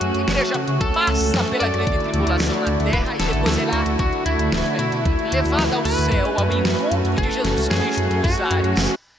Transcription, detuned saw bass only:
0.01 0.12 F#2 medium
0.14 0.25 F#2 medium
0.28 0.38 F#1 loud
0.54 0.65 C#3 loud
0.68 0.78 C#3 medium
0.81 0.91 C#2 loud
1.08 1.18 C#2 medium
1.21 1.31 C#2 medium
1.34 1.45 F#2 loud
1.61 1.71 F#2 medium
1.74 1.85 F#2 medium
1.87 1.98 D2 loud
2.14 2.24 D2 medium
2.27 2.38 D2 medium
2.40 2.51 D2 loud
2.67 2.77 D2 medium
2.80 2.91 D2 medium
2.93 3.04 D1 loud
3.20 3.30 D1 medium
3.33 3.44 A1 medium
3.46 3.57 D2 loud
3.73 3.83 D2 medium
3.86 3.97 D2 medium
3.99 4.10 D2 loud
4.26 4.37 D2 medium
4.39 4.50 D2 medium
4.52 4.63 D1 loud
4.79 4.90 B2 medium
4.92 5.03 B2 medium
5.05 5.16 D2 loud
5.32 5.43 D2 medium
5.45 5.56 D2 medium
5.58 5.69 D2 loud
5.85 5.96 D2 medium
5.99 6.09 D2 medium
6.12 6.22 F#2 loud
6.38 6.49 F#2 medium
6.51 6.62 F#2 medium
6.65 6.75 F#2 loud
6.91 7.02 F#2 medium
7.04 7.15 F#2 medium
7.18 7.29 F#1 loud
7.44 7.55 F#1 medium
7.57 7.68 C#2 medium
7.71 7.82 F#2 loud
7.97 8.08 F#2 medium
8.10 8.21 F#2 medium
8.24 8.35 F#2 loud
8.50 8.61 F#2 medium
8.64 8.75 F#2 medium
8.77 8.88 F#1 loud

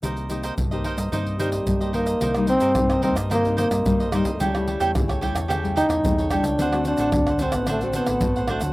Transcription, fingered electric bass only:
0.03 0.50 C2 medium
0.57 0.81 C2 medium
0.97 1.10 G2 medium
1.12 1.59 G2 medium
1.67 2.14 G2 medium
2.22 2.57 C2 medium
2.62 2.74 G2 medium
2.77 3.17 C2 medium
3.17 3.64 G2 medium
3.71 3.83 G2 medium
3.85 4.21 G2 medium
4.25 4.38 C2 medium
4.41 4.76 C#2 loud
4.80 4.92 E2 medium
4.95 5.35 C#2 medium
5.35 5.82 E2 medium
5.89 6.01 E2 medium
6.03 6.39 E2 medium
6.43 6.56 C#2 medium
6.58 6.93 D2 loud
6.98 7.11 A1 medium
7.13 7.55 D2 medium
7.53 8.00 A1 medium
8.07 8.20 A1 medium
8.22 8.57 A1 medium
8.62 8.73 D2 loud

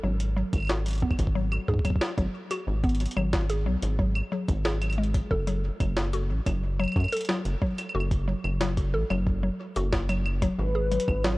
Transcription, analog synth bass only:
0.03 0.43 G#1 loud
0.53 1.04 G#1 medium
1.02 1.13 B1 loud
1.19 1.58 G#1 loud
1.68 1.79 G#2 medium
2.18 2.28 G#1 medium
2.67 3.07 G#1 loud
3.17 3.68 G#1 medium
3.66 3.76 B1 loud
3.82 4.22 G#1 loud
4.49 5.21 G#1 loud
5.31 5.70 F#1 loud
5.80 6.31 F#1 medium
6.30 6.40 A1 loud
6.46 6.86 F#1 loud
6.96 7.06 F#2 medium
7.45 7.55 F#1 medium
7.95 8.34 F#1 loud
8.44 8.95 F#1 medium
8.94 9.04 A1 loud
9.10 9.50 F#1 loud
9.76 10.49 F#1 loud
10.58 10.98 G#1 loud
11.08 11.38 G#1 medium

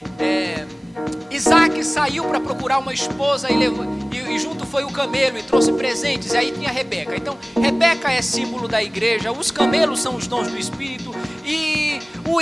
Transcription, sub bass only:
0.05 0.15 D#1 loud
0.44 0.53 D#1 loud
0.70 0.78 D#1 medium
0.82 0.92 A#1 loud
1.32 1.42 F#1 medium
1.97 2.06 A#1 loud
2.09 2.19 D#1 loud
2.47 2.56 D#1 loud
2.73 2.82 D#1 medium
2.85 2.95 A#1 loud
3.10 3.44 D#1 medium
3.49 4.07 C#2 loud
4.12 4.22 D#1 medium
4.51 4.60 D#1 loud
4.76 4.85 D#1 medium
4.88 4.98 A#1 loud
5.39 5.49 F#1 medium
6.03 6.12 A#1 medium
6.16 6.25 D#1 medium
6.54 6.63 D#1 loud
6.80 6.89 D#1 medium
6.92 7.02 A#1 loud
7.43 7.53 F#1 medium
8.07 8.16 A#1 medium
8.19 8.29 D#1 medium
8.58 8.67 D#1 loud
8.83 8.92 D#1 medium
8.95 9.05 A#1 loud
9.46 9.56 F#1 medium
10.10 10.19 A#1 medium
10.22 10.32 D#1 loud
10.61 10.70 D#1 loud
10.87 10.95 D#1 medium
10.99 11.08 A#1 loud
11.49 11.59 F#1 medium
12.14 12.23 A#1 medium
12.26 12.34 D#1 loud

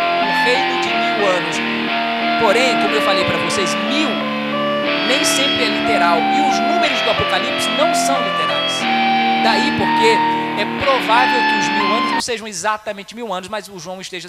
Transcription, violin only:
0.00 0.24 F5 medium
0.23 0.56 A5 loud
0.54 0.86 G5 loud
0.87 1.21 F5 loud
1.19 1.53 D#5 medium
1.87 2.17 F5 medium
2.20 2.51 F5 medium
2.52 2.88 F5 medium
2.87 3.22 D5 loud
3.21 3.54 C5 medium
3.53 3.89 D5 medium
3.87 4.22 E5 medium
4.20 4.54 C5 medium
4.52 4.87 D5 medium
4.86 5.86 E5 loud
5.84 6.18 F5 loud
6.17 6.53 G5 medium
6.51 6.86 F5 loud
6.84 7.18 E5 loud
7.17 7.49 D5 loud
7.50 7.83 E5 loud
7.82 8.17 F5 loud
8.16 8.51 D5 loud
8.49 8.82 E5 loud
8.82 9.50 G5 loud
9.48 9.81 A5 loud
9.82 10.52 A#5 loud
11.15 11.81 A5 loud
11.80 12.14 C6 loud
12.12 12.20 A#5 loud

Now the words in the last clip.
um reino de mil anos. Porém, como eu falei para vocês, mil nem sempre é literal. E os números do Apocalipse não são literais. Daí porque é provável que os mil anos não sejam exatamente mil anos, mas o João esteja